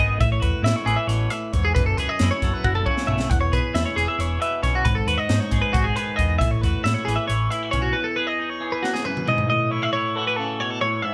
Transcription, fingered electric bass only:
0.00 G#1
0.21 A1
0.43 E2
0.63 A2
0.86 A1
1.07 A1
1.54 E2
1.77 F#1
1.97 C#2
2.20 F#2
2.42 F#1
2.64 F#1
3.08 B1
3.31 E1
3.53 B1
3.75 E2
3.96 E1
4.18 E1
4.64 B1
4.86 G#1
5.07 D#2
5.29 G#2
5.52 G#1
5.75 G#1
6.19 E2
6.42 A1
6.63 E2
6.85 A2
7.07 A1
7.29 A1
7.74 B1

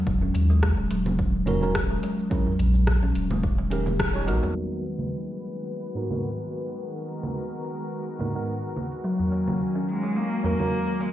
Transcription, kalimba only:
0.22 C#4
0.50 G#3
0.63 G#3
0.91 F#3
1.62 C#4
1.90 G#3
2.03 G#3
2.31 F#3
3.03 C#4
3.31 G#3
3.43 G3
3.71 D#3
4.28 G3
4.42 A#3
9.04 F#3
9.75 C#4
10.03 G#3
10.16 G#3
10.44 F#3

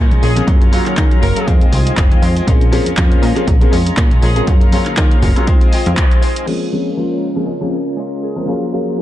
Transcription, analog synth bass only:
Already playing: A#2
0.11 A#1
0.23 A#1
0.47 F#2
0.86 D#3
0.98 D#3
1.22 F#1
1.47 F2
1.72 C2
1.97 F1
2.11 F2
2.22 F2
2.47 A#1
2.86 F2
2.97 F2
3.22 A#2
3.47 A#1
3.73 F2
3.97 A#2
4.11 A#1
4.23 A#1
4.47 F#2
4.86 D#3
4.97 D#3
5.22 F#1
5.87 F2

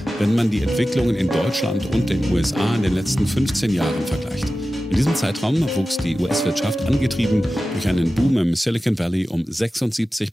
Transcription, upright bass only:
0.56 C#2
0.99 B1
1.81 A#1
1.93 C2
3.06 C2
3.18 F1
3.49 A1
4.31 G1
4.43 A#1
5.56 A#1
5.99 A1
6.81 E1
6.93 F#1
8.06 F#1
8.18 B1

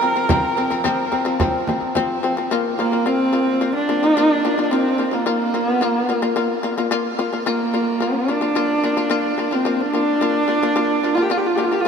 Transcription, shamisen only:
0.01 F3 C4
0.16 F3 C4
0.29 F3 C4
0.57 F3 C4
0.70 F3 C4
0.84 F3 C4
1.12 F3 C4
1.25 F3 C4
1.40 F3 C4
1.69 F3 C4
1.95 F3 C4
2.23 F3 C4
2.37 F3 C4
2.51 A#3 F4
2.79 A#3 F4
2.92 A#3 F4
3.06 A#3 F4
3.33 A#3 F4
3.61 A#3 F4
3.89 A#3 F4
4.03 A#3 F4
4.17 A#3 F4
4.45 A#3 F4
4.58 A#3 F4
4.71 A#3 F4
4.98 A#3 F4
5.11 A#3 F4
5.26 A#3 F4
5.54 A#3 F4
5.81 A#3 F4
6.09 A#3 F4
6.22 A#3 F4
6.36 A#3 F4
6.63 A#3 F4
6.78 A#3 F4
6.91 A#3 F4
7.19 A#3 F4
7.33 A#3 F4
7.46 A#3 F4
7.74 A#3 F4
8.00 A#3 F4
8.28 A#3 F4
8.41 A#3 F4
8.55 A#3 F4
8.84 A#3 F4
8.97 A#3 F4
9.10 A#3 F4
9.38 A#3 F4
9.51 A#3 F4
9.65 A#3 F4
9.93 A#3 F4
10.21 A#3 F4
10.48 A#3 F4
10.63 A#3 F4
10.76 A#3 F4
11.04 A#3 F4
11.17 A#3 F4
11.30 A#3 F4
11.58 A#3 F4
11.71 A#3 F4

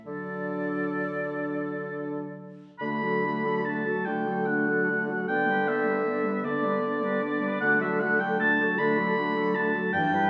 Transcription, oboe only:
0.06 A4
2.79 B5
3.65 A5
4.05 G5
4.46 F#5
5.28 G5
5.68 E5
6.45 D5
7.60 F#5
7.81 E5
8.00 F#5
8.20 G5
8.40 A5
8.78 B5
9.55 A5
9.93 G5

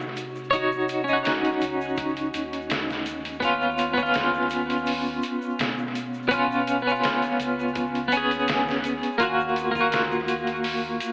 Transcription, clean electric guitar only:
Already playing: D#4 F#4 C#5
0.51 D#4 C#5
0.55 F#4
1.04 C#4
1.09 D#4
1.13 F#4
3.40 B3 C#4
3.45 F4
3.93 B3
3.98 C#4
4.03 F4
6.29 B3 C#4
6.34 F4
6.82 B3
6.87 C#4
6.92 F4
8.08 B3
8.13 C#4
8.17 G#4
9.18 A#3 F4
9.23 F#4
9.71 A#3
9.76 F4
9.81 F#4

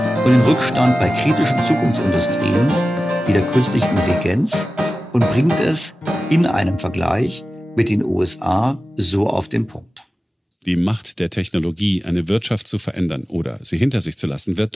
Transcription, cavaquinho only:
0.04 A4 C5 D#5
0.15 F4 A4 C5 D#5
0.29 A4 C5 D#5
0.45 F4 A4 C5 D#5
0.59 A4 C5 D#5
0.85 A4 C5 D#5
1.01 muted cavaquinho stroke
1.15 A4 C5 D#5
1.28 F4 A4 C5 D#5
1.41 A4 C5 D#5
1.57 D4 A#4 C5 D5
1.71 A#4 C5 D5
1.85 muted cavaquinho stroke
1.97 A#4 C5 D5
2.28 A#4 C5 D5
2.39 D4 A#4 C5 D5
2.52 A#4 C5 D5
2.69 D4 A#4 C5 D5
2.84 A#4 C5 D5
3.09 A#4 C5 D5
3.26 muted cavaquinho stroke
3.40 A#4 C5 D5
3.53 D4 A#4 C5 D5
3.65 A#4 C5 D5
3.82 G4 A#4 D#5
3.96 G4 A#4 D#5
4.08 G4 A#4 D#5
4.52 G4 A#4 D#5
4.77 G4 A#4 D#5
5.21 G4 A#4 D#5
5.49 G4 A#4 D#5
6.05 A#4 D#5 G5 A#5

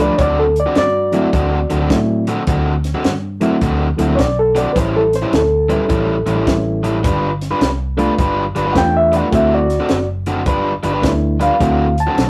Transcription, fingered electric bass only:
0.19 D2
0.77 G2
1.34 D2
1.71 D2
1.90 A2
2.47 D2
3.05 G2
3.62 D2
3.99 D2
4.19 B1
4.76 A1
5.33 D2
5.90 A1
6.26 A1
6.47 A1
7.05 G1
7.61 C2
8.19 G1
8.56 G1
8.76 E2
9.32 D2
9.91 F#1
10.46 G1
10.84 G1
11.03 D2
11.61 D2
12.18 B1

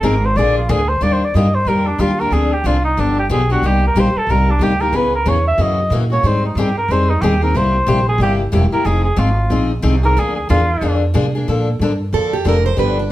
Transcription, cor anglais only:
0.05 A#4
0.25 C5
0.37 D5
0.58 F4
0.69 G#4
0.89 C5
1.03 D5
1.13 C5
1.25 D5
1.35 D#5
1.55 C5
1.68 A#4
1.87 D4
2.00 F4
2.20 A#4
2.33 G#4
2.52 G4
2.66 F4
2.85 D#4
2.99 D4
3.19 G4
3.32 G#4
3.52 F#4
3.67 G4
3.87 A#4
3.99 C5
4.18 A4
4.31 A#4
4.50 D4
4.63 G4
4.81 A#4
4.96 B4
5.15 A#4
5.28 C#5
5.48 E5
5.61 D#5
6.12 C#5
6.26 C5
6.46 D#4
6.59 G4
6.78 A#4
6.91 C5
7.10 D#4
7.22 G4
7.43 A#4
7.57 C5
8.09 G#4
8.22 G4
8.73 A#4
8.86 G#4
9.04 G#4
9.18 F4
10.05 A#4
10.19 G#4
10.35 G#4
10.50 F4

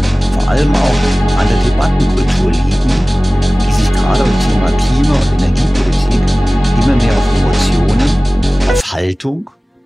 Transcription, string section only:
Already playing: A3 D#4 F#4 G#4
2.71 A3 D#4 F#4 G#4
5.57 A3 D#4 F#4 G#4
8.42 A3 D#4 F#4 G#4

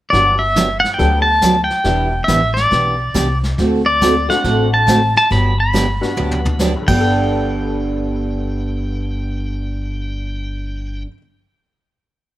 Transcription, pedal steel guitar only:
0.10 D5
0.39 E5
0.80 F#5
0.94 G5
1.22 A5
1.64 G5
2.24 E5
2.54 D5
3.86 D5
4.30 F#5
4.74 A5
5.17 A5
5.32 B5
5.60 B5
6.88 G5

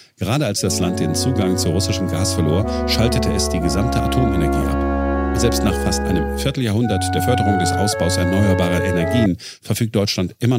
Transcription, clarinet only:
0.58 C#5
1.63 C#5
2.62 E5
3.61 F5
4.62 C#5
5.69 B4
6.84 F#5
7.92 C#5
9.00 E5

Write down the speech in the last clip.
Gerade als das Land den Zugang zu russischem Gas verlor, schaltete es die gesamte Atomenergie ab. Und selbst nach fast einem Vierteljahrhundert der Förderung des Ausbaus erneuerbarer Energien verfügt Deutschland immer